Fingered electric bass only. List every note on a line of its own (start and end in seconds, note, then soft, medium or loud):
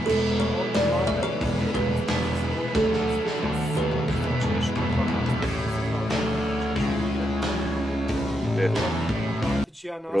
0.08 0.51 E1 loud
0.75 1.17 E1 loud
1.41 1.63 E1 medium
1.75 1.96 E1 medium
2.08 2.51 E1 medium
2.74 3.17 D2 medium
3.43 3.64 D2 medium
3.77 3.97 D#2 medium
4.09 4.30 E1 medium
4.42 4.63 E1 medium
4.78 4.98 E1 medium
5.09 5.30 E1 medium
5.43 6.05 A1 loud
6.10 6.73 D2 medium
6.76 8.39 C#2 medium
8.44 8.74 A1 medium
8.77 9.08 E2 loud
9.09 9.40 A1 loud
9.43 9.64 C#2 medium